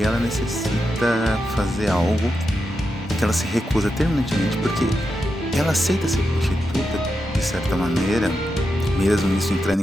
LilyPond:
<<
  \new Staff \with { instrumentName = "Lead electric guitar" } { \time 4/4 \key c \mixolydian \tempo 4 = 98 c''16 a'16 g'16 e'16 c''16 a'16 g'16 e'16 g'8 r4. | r2. c''16 a'16 g'16 e'16 | c''16 a'16 g'16 e'16 c''16 a'16 g'16 e'16 g'8 r8 ees''8 c''8 | c''8 g'8 ees'8 bes'8 g'2 | }
  \new Staff \with { instrumentName = "Distorted electric guitar" } { \clef bass \time 4/4 \key c \mixolydian <c, g,>4 <c, a,>8 <c, g,>8 <c, bes,>4 <c, a,>8 <c, g,>8 | <c, g,>4 <c, a,>8 <c, g,>8 <c, bes,>4 <c, a,>8 <c, g,>8 | <c, g,>4 <c, a,>8 <c, g,>8 <c, bes,>4 <c, a,>8 <c, g,>8 | <c, g,>4 <c, a,>8 <c, g,>8 <c, bes,>4 <c, a,>8 <c, g,>8 | }
  \new Staff \with { instrumentName = "Picked electric bass" } { \clef bass \time 4/4 \key c \mixolydian g,,4 bes,,8 r8 c,4 e,4 | g,4 e,8 r8 c,4 a,,4 | g,,8 r8 f,,4 e,,4 d,,4 | c,,4 d,,4 e,,4 f,,4 | }
  \new DrumStaff \with { instrumentName = "Drums" } \drummode { \time 4/4 <bd cymr>8 <bd cymr>8 <cymr sn>8 cymr8 <bd cymr>8 <bd cymr>8 <cymr sn>8 cymr8 | <bd cymr>8 <bd cymr>8 <cymr sn>8 cymr8 <bd cymr>8 <bd cymr>8 <cymr sn>8 sn16 tomfh16 | <bd cymr>8 <bd cymr>8 <cymr sn>8 cymr8 <bd cymr>8 <bd cymr>16 sn16 <cymr sn>8 cymr8 | <bd cymr>16 sn16 <bd cymr>8 <cymr sn>8 cymr8 <bd cymr>8 <bd cymr>8 <cymr sn>8 cymr8 | }
>>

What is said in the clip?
ela necessita fazer algo que ela se recusa terminantemente, porque ela aceita ser prostituta de certa maneira, mesmo isso entrando